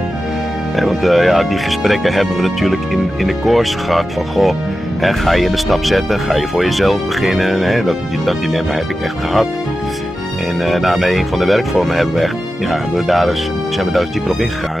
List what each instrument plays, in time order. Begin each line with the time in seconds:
Already playing: double bass section F1, cello section F2, trombone section C3 F3, french horn section G#3 F4, viola section G#3, violin section F4 C5, trumpet F5, flute G#5, oboe G#5
0.10 double bass section D#2, cello section D#2, trombone section D#3 G3, viola section G3 D#4, french horn section A#3 A#4, violin section A#4, trumpet D#5, flute G5, oboe G5
0.29 viola section D#3 A#3, violin section G4 D#5
0.45 viola section G3 D#4, violin section A#4
0.61 viola section D#3 A#3, violin section G4 D#5
0.77 viola section G3 D#4, violin section A#4
0.93 viola section D#3 A#3, violin section G4 A#4 D#5, flute G5, oboe G5
1.10 double bass section C#2, cello section C#2, trombone section D#3 G#3, viola section F3 D#4, french horn section C#4 G#4, violin section G#4 C#5, trumpet C#5, flute F5, oboe F5
1.59 double bass section D#2, cello section D#2, trombone section D#3 G#3, viola section F3 D#4, french horn section C#4 G#4, violin section G#4 C#5, trumpet C#5, oboe G#5, flute G#5
2.08 double bass section F#1, cello section F#2, trombone section C#3 A#3, french horn section F#3 C#4, viola section F#3 C#4, violin section A#4 C#5, trumpet C#5, oboe A#5, flute A#5
2.59 double bass section D#2, cello section D#2, violin section F#4, oboe D#5, flute D#5
2.75 violin section F4, oboe C#5, flute C#5
3.07 double bass section C#2, cello section C#2, trombone section D#3 G#3, viola section F3 D#4, french horn section C#4 F4, violin section F4 G#4 C#5, trumpet G#4, oboe C#5, flute C#5
3.58 double bass section F1, cello section F2, trombone section D#3 G#3, viola section F3 D#4, french horn section C#4 F4, trumpet G#4, violin section G#4 C#5, oboe G#5, flute G#5
3.77 violin section G#4, oboe F5, flute F5
3.87 violin section C5
4.09 cello section D#2, double bass section D#2, trombone section D#3 G3, timpani D#3, viola section D#3 D#4, french horn section A#3 D#4, violin section G4 A#4, trumpet A#4, oboe D#5, flute D#5
4.18 timpani D#3
4.27 timpani D#3
4.42 timpani D#3
4.51 timpani D#3
4.58 timpani D#3
4.63 cello section G2, timpani D#3
4.75 timpani D#3
4.81 cello section F2, timpani D#3
4.91 timpani D#3
4.98 cello section D#2, timpani D#3, trumpet F4, clarinet F4, violin section F5, flute F5
5.06 timpani D#3
5.13 cello section D#2, double bass section D#2, trombone section D#3 G3, viola section G3 D#4, french horn section A#3 D#4, clarinet D#4, trumpet D#4, flute D#5, violin section D#5, concert bass drum, crash
5.32 cello section D#2, double bass section D#2, viola section G3 D#4
5.64 cello section D#2, double bass section D#2, viola section G3 D#4, trumpet G4, clarinet G4, flute G5, violin section G5
5.82 double bass section D#2, cello section D#2, viola section G3 D#4
5.98 cello section D#2, double bass section D#2, viola section G3 D#4
6.15 cello section C#2, double bass section C#2, viola section F3 D#4, trombone section G#3, french horn section C#4 F4, clarinet G#4, trumpet G#4, violin section F5 G#5, flute G#5
6.33 cello section C#2, double bass section C#2, viola section F3 D#4
6.64 cello section C#2, double bass section C#2, viola section F3 D#4, trumpet F4, clarinet F4, violin section C#5 F5, flute F5
6.81 cello section C#2, double bass section C#2, viola section F3 D#4, clarinet G4, trumpet G4, flute G5, violin section G5
6.97 cello section C#2, double bass section C#2, viola section F3 D#4
7.14 double bass section F1, cello section F2, trombone section C3, viola section G#3 C4, french horn section C4, trumpet F4, clarinet F4, violin section C5 F5, flute F5
7.30 double bass section F1, cello section F2, viola section G#3 C4, trumpet D#4, clarinet D#4, flute D#5, violin section D#5
7.64 double bass section F1, cello section F2, viola section G#3 C4, trumpet F4, clarinet F4, violin section G#4 F5, flute F5
7.80 double bass section F1, cello section F2, viola section G#3 C4, clarinet C4, trumpet C4, flute C5, violin section C5
7.97 double bass section F1, cello section F2, viola section G#3 C4
8.14 double bass section D#2, cello section D#2, trombone section D#3 G3, timpani D#3, viola section G3 D#4, french horn section A#3 G4, trumpet C#4, clarinet C#4, violin section A#4 C#5, flute C#5
8.30 cello section D#2, double bass section D#2, viola section G3 D#4, clarinet D#4, trumpet D#4, violin section D#5, flute D#5
8.63 double bass section D#2, cello section D#2, viola section G3 D#4, trumpet D#4, clarinet D#4, violin section C5 D#5, flute D#5
8.80 double bass section D#2, cello section D#2, viola section G3 D#4, trumpet G4, clarinet G4, violin section G5, flute G5
8.97 cello section D#2, double bass section D#2, viola section G3 D#4, clarinet G4, trumpet G4, violin section G5, flute G5
9.13 double bass section C#2, cello section C#2, viola section F3 D#4, trombone section G#3, french horn section C#4 F4, clarinet F4, trumpet F4, violin section A#4 F5, flute F5
9.32 cello section C#2, double bass section C#2, viola section F3 D#4
9.65 cello section C#2, double bass section C#2, viola section F3 D#4, violin section G#4 G#5, clarinet G#4, trumpet G#4, flute G#5
9.82 cello section C#2, double bass section C#2, viola section F3 D#4
9.99 cello section C#2, double bass section C#2, viola section F3 D#4
10.13 double bass section F#1, cello section F#2, trombone section C#3 F#3, viola section F#3 C#4, violin section F#4 A#5, french horn section F#4, clarinet A#4, trumpet A#4, flute A#5
10.31 double bass section F#1, cello section F#2, viola section F#3 C#4
10.64 double bass section F#1, cello section F#2, viola section F#3 C#4, trumpet F#4, clarinet F#4, violin section A#4 F#5, flute F#5
10.81 double bass section F#1, cello section F#2, viola section F#3 C#4, clarinet A#4, trumpet A#4, violin section A#5, flute A#5
10.99 double bass section F#1, cello section F#2, viola section F#3 C#4
11.13 double bass section C#2, cello section C#3, trombone section F3, viola section F3 D#4, french horn section D#4, clarinet G#4, trumpet G#4, violin section G#4 G#5, flute G#5
11.30 double bass section C#2, cello section C#3, viola section F3 D#4, clarinet G4, trumpet G4, violin section G5, flute G5
11.64 double bass section C#2, cello section C#3, viola section F3 D#4, clarinet G#4, trumpet G#4, violin section C5 G#5, flute G#5
11.80 double bass section C#2, cello section C#3, viola section F3 D#4, clarinet C#4, trumpet C#4, violin section C#5, flute C#5
11.97 double bass section C#2, cello section C#3, viola section F3 D#4
12.14 double bass section A#1, cello section A#2, viola section F3 C#4, trombone section A#3, trumpet D#4, clarinet D#4, french horn section F4, violin section A#4 D#5, flute D#5
12.30 double bass section A#1, cello section A#2, viola section F3 C#4, clarinet F4, trumpet F4, violin section F5, flute F5
12.63 double bass section A#1, cello section A#2, viola section F3 C#4, clarinet F4, trumpet F4, violin section C#5 F5, flute F5
12.80 double bass section A#1, cello section A#2, viola section F3 C#4, trumpet G#4, clarinet G#4, violin section G#5, flute G#5
12.95 double bass section A#1, cello section A#2, viola section F3 C#4, clarinet F4, trumpet F4, violin section F5
13.00 flute F5
13.11 double bass section D#2, cello section D#2, trombone section D#3 G3, timpani D#3, viola section G3 D#4, french horn section A#3 D#4, clarinet G4, trumpet G4, violin section C5 G5
13.16 flute G5
13.28 viola section D#3 G4
13.44 viola section G3 D#4
13.62 double bass section D#2, cello section D#2, viola section D#3 G4, violin section A#4
13.80 viola section G3 D#4
13.95 viola section D#3 G4
14.11 cello section C#2, double bass section C#2, viola section D#3 D#4, trombone section F3, french horn section G#3, violin section F4 G#5, clarinet G#4, trumpet G#4, flute G#5
14.28 viola section F3 C#4, clarinet D#5, trumpet D#5, violin section D#6, flute D#6
14.44 viola section D#3 D#4
14.60 cello section C#2, double bass section C#2, viola section F3 C#4, clarinet C#5, trumpet C#5, violin section C#6, flute C#6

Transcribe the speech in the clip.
Ja, want uh, ja, die gesprekken hebben we natuurlijk in, in de course gehad. Van, goh, hè, ga je de stap zetten? Ga je voor jezelf beginnen? Hè? Dat, dat dilemma heb ik echt gehad. En uh, met een van de werkvormen hebben we echt ja, daar eens, zijn we daar eens dieper op ingegaan.